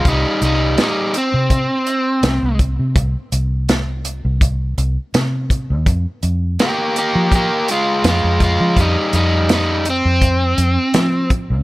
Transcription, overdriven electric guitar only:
X:1
M:4/4
L:1/8
Q:"Swing 16ths" 1/4=83
K:Fdor
V:1 name="Overdriven electric guitar"
[G,E] [G,E] [G,E] C4 z | z8 | z2 [B,G] [B,G] [B,G] [A,F] [A,F] [A,F] | [G,E] [G,E] [G,E] C4 z |]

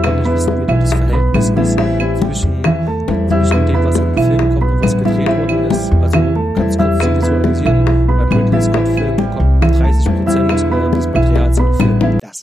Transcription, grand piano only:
X:1
M:4/4
L:1/8
Q:1/4=138
K:Am
V:1 name="Grand piano"
[Eee'] [B,Bb]2 [E,Ee]2 [B,Bb]2 [E,Ee] | [E,Ee]2 [G,Gg]2 [E,Ee] [A,Aa]2 [Eee']- | [Eee'] [B,Bb]2 [E,Ee]2 [B,Bb]2 [E,Ee] | [E,Ee]2 [G,Gg]2 [E,Ee] [A,Aa]2 [Eee']- |
[Eee'] [B,Bb]2 [E,Ee]2 [B,Bb]2 [E,Ee] | [E,Ee]2 [G,Gg]2 [E,Ee] [A,Aa]2 [Eee']- | [Eee'] [B,Bb]2 [E,Ee]2 [B,Bb]2 [E,Ee] |]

